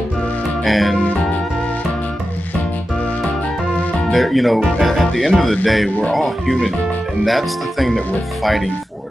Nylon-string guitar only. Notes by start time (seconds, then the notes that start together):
0.43 A#3 D4 F4
1.15 A#3 D4 G4
1.84 A#3 D4 F4
2.53 A#3 D4 F4
3.23 A#3 D4 G4
3.93 A#3 D4 F4
4.63 A#3 D4 F4
4.80 A#3 D4 F4
4.97 A#3 D4 F4
5.32 A#3 D4 F4
6.03 A#3 D4 F4
6.73 A#3 D4 F4
7.42 A3 C4 F4
8.12 A3 C4 F4